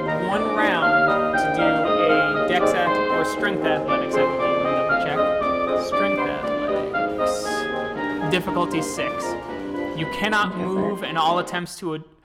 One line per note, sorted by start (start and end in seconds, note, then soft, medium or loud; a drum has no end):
0.00 0.23 D#2 medium
0.05 0.14 G3 medium
0.05 0.15 G3 medium
0.05 0.15 A#3 medium
0.05 0.15 D#4 medium
0.05 0.30 A#4 medium
0.05 0.34 A#5 medium
0.05 snare medium
0.31 0.74 A#1 medium
0.31 0.42 D5 loud
0.31 0.56 D6 loud
0.31 concert bass drum medium
0.31 snare medium
0.44 snare medium
0.57 0.67 G3 medium
0.57 0.66 G3 medium
0.57 0.67 A#3 medium
0.57 0.66 D#4 medium
0.57 0.68 D#5 loud
0.57 0.63 D#6 medium
0.57 snare medium
0.82 1.25 D#2 loud
0.82 1.10 F5 loud
0.82 1.06 F6 loud
0.82 concert bass drum loud
0.82 snare medium
0.96 snare medium
1.07 1.16 G3 medium
1.07 1.18 G3 medium
1.07 1.18 A#3 medium
1.07 1.16 D#4 medium
1.07 1.18 D#4 medium
1.07 1.33 D#5 loud
1.07 1.14 D#6 loud
1.07 snare medium
1.33 1.75 A#1 loud
1.33 1.57 G5 loud
1.33 1.39 G6 loud
1.33 concert bass drum medium
1.33 snare medium
1.58 1.67 G3 medium
1.58 1.68 G3 medium
1.58 1.68 A#3 medium
1.58 1.67 D#4 medium
1.58 1.68 D#4 medium
1.58 1.86 F5 loud
1.58 1.82 F6 loud
1.72 snare medium
1.84 2.27 G#2 loud
1.84 2.09 D#5 loud
1.84 2.08 D#6 loud
1.84 concert bass drum medium
1.84 snare medium
1.97 snare medium
2.09 2.18 G#3 medium
2.09 2.19 G#3 medium
2.09 2.19 C4 medium
2.09 2.18 C4 medium
2.09 2.19 D#4 medium
2.09 2.21 F5 loud
2.09 2.33 F6 loud
2.09 snare medium
2.34 2.77 D#2 loud
2.34 2.47 D#5 loud
2.34 2.40 D#6 loud
2.34 concert bass drum medium
2.34 snare medium
2.48 snare medium
2.60 2.69 G#3 loud
2.60 2.70 G#3 medium
2.60 2.69 C4 loud
2.60 2.70 C4 medium
2.60 2.70 D#4 medium
2.60 2.84 D5 loud
2.60 2.66 D6 loud
2.60 snare medium
2.86 3.29 G#2 loud
2.86 3.33 C5 loud
2.86 3.34 C6 loud
2.86 concert bass drum medium
2.86 snare medium
3.10 3.19 G#3 medium
3.10 3.21 G#3 medium
3.10 3.19 C4 medium
3.10 3.20 C4 medium
3.10 3.21 D#4 medium
3.37 3.79 D#2 loud
3.37 concert bass drum medium
3.37 snare medium
3.61 3.70 G#3 loud
3.61 3.71 G#3 medium
3.61 3.70 C4 loud
3.61 3.71 C4 medium
3.61 3.72 D#4 medium
3.88 4.30 F2 loud
3.88 4.00 D5 loud
3.88 3.94 D6 loud
3.88 concert bass drum medium
3.88 snare medium
3.88 crash medium
4.00 snare medium
4.11 4.21 G#3 loud
4.11 4.21 C4 medium
4.11 4.23 C4 medium
4.11 4.23 D4 medium
4.11 4.22 G#4 medium
4.11 4.26 C5 loud
4.11 4.37 C6 loud
4.11 snare medium
4.39 4.77 F2 loud
4.39 4.64 D5 loud
4.39 4.45 D6 loud
4.39 concert bass drum medium
4.39 snare medium
4.52 snare medium
4.64 4.73 G#3 medium
4.64 4.73 C4 loud
4.64 4.73 C4 medium
4.64 4.74 D4 medium
4.64 4.74 G#4 medium
4.64 4.89 D#5 loud
4.64 4.70 D#6 medium
4.64 snare medium
4.89 5.32 F2 medium
4.89 5.03 F5 loud
4.89 4.95 F6 loud
4.89 concert bass drum medium
4.89 snare medium
5.03 snare medium
5.14 5.24 G#3 medium
5.14 5.24 C4 medium
5.14 5.24 D4 medium
5.14 5.24 G#4 medium
5.14 5.43 D#5 loud
5.14 5.22 D#6 loud
5.14 snare medium
5.41 5.83 F2 medium
5.41 5.67 D5 loud
5.41 5.64 D6 loud
5.41 concert bass drum medium
5.41 snare medium
5.65 5.74 G#3 medium
5.65 5.75 C4 medium
5.65 5.76 C4 medium
5.65 5.76 D4 medium
5.65 5.75 G#4 medium
5.65 5.79 D#5 loud
5.65 5.73 D#6 loud
5.79 snare medium
5.92 6.34 G2 medium
5.92 6.16 D5 loud
5.92 6.16 D6 loud
5.92 concert bass drum medium
5.92 snare medium
6.05 snare medium
6.16 6.25 G3 medium
6.16 6.25 B3 medium
6.16 6.27 B3 medium
6.16 6.27 D4 medium
6.16 6.27 G4 medium
6.16 6.29 C5 loud
6.16 6.24 C6 medium
6.16 snare medium
6.43 6.85 D2 medium
6.43 6.67 D5 loud
6.43 6.49 D6 medium
6.43 concert bass drum medium
6.43 snare medium
6.56 snare medium
6.67 6.77 G3 medium
6.67 6.77 B3 medium
6.67 6.78 B3 medium
6.67 6.78 D4 medium
6.67 6.78 G4 medium
6.67 6.80 D#5 loud
6.67 6.74 D#6 medium
6.67 snare medium
6.93 7.36 G#2 medium
6.93 7.05 F5 loud
6.93 6.99 F6 loud
6.93 concert bass drum medium
6.93 snare medium
7.07 snare medium
7.18 7.28 D#3 medium
7.18 7.28 C4 medium
7.18 7.29 C4 medium
7.18 7.29 D#4 medium
7.18 7.30 D#5 loud
7.18 7.42 D#6 medium
7.18 snare medium
7.44 7.87 D#2 medium
7.44 7.97 G#4 loud
7.44 7.92 G#5 medium
7.44 concert bass drum medium
7.44 snare medium
7.70 7.79 D#3 medium
7.70 7.79 C4 medium
7.70 7.80 C4 medium
7.70 7.79 D#4 medium
7.83 snare medium
7.95 8.38 G2 medium
7.95 8.21 A#4 loud
7.95 8.19 A#5 medium
7.95 concert bass drum medium
7.95 snare medium
7.95 crash soft
8.09 snare medium
8.20 8.30 D#3 medium
8.20 8.30 A#3 medium
8.20 8.31 D#4 medium
8.20 8.33 G#4 medium
8.20 8.26 G#5 medium
8.20 snare medium
8.46 8.89 G2 medium
8.46 8.58 A#4 medium
8.46 8.52 A#5 medium
8.46 concert bass drum medium
8.46 snare medium
8.60 snare medium
8.71 8.81 D#3 medium
8.71 8.81 A#3 medium
8.71 8.81 D#4 medium
8.71 8.83 C5 medium
8.71 8.96 C6 medium
8.71 snare medium
8.97 9.40 F2 medium
8.97 9.21 D5 loud
8.97 9.24 D6 medium
8.97 concert bass drum medium
8.97 snare medium
9.11 snare soft
9.22 9.32 F3 medium
9.22 9.32 G#3 medium
9.22 9.33 G#3 medium
9.22 9.33 D4 medium
9.22 9.32 F4 medium
9.22 9.35 A#4 medium
9.22 9.48 A#5 medium
9.22 snare medium
9.48 9.91 G2 medium
9.48 9.72 B4 medium
9.48 9.72 B5 medium
9.48 concert bass drum medium
9.48 snare medium
9.73 9.83 F3 medium
9.73 9.83 G3 medium
9.73 9.83 D4 soft
9.73 9.84 F4 medium
9.73 9.85 B4 medium
9.73 9.97 B5 medium
9.86 snare medium
9.98 10.42 C2 medium
9.98 10.30 B4 medium
9.98 10.30 B5 medium
9.98 concert bass drum medium
9.98 snare medium
10.12 snare medium
10.25 10.34 D#3 medium
10.25 10.34 G3 medium
10.25 10.35 G3 medium
10.25 10.35 C4 soft
10.25 10.35 D#4 medium
10.25 snare medium
10.49 10.93 G1 medium
10.49 11.48 C5 medium
10.49 11.48 C6 medium
10.49 concert bass drum medium
10.49 snare medium
10.63 snare medium
10.76 10.85 D#3 medium
10.76 10.85 G3 medium
10.76 10.86 G3 soft
10.76 10.86 C4 soft
10.76 10.86 D#4 medium
10.76 snare medium
11.01 11.44 C2 medium
11.01 concert bass drum medium
11.01 snare medium
11.27 11.36 D#3 medium
11.27 11.36 G3 medium
11.27 11.37 G3 medium
11.27 11.37 C4 medium
11.27 11.37 D#4 medium
11.52 11.59 G1 medium
11.52 11.59 G4 medium
11.52 11.59 G5 medium
11.52 concert bass drum medium
11.52 snare medium